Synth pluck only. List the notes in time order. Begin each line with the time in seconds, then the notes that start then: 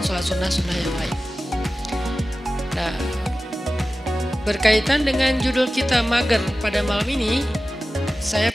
0.04 C#5
0.31 C#5
1.12 G#5
1.52 F#5
1.65 G#5
1.92 F#5
2.46 G#5
3.26 F#5
3.66 D#5
3.80 F#5
4.07 F#5
4.33 G#5
4.60 F#5
5.14 D#5
5.40 G#5
5.81 C#5
5.94 D#5
6.21 C#5
6.75 B4
7.55 D#5
7.95 C#5
8.08 D#5
8.35 D#5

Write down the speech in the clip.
sholat sunnah-sunnah yang lain. Nah, berkaitan dengan judul kita mager pada malam ini, saya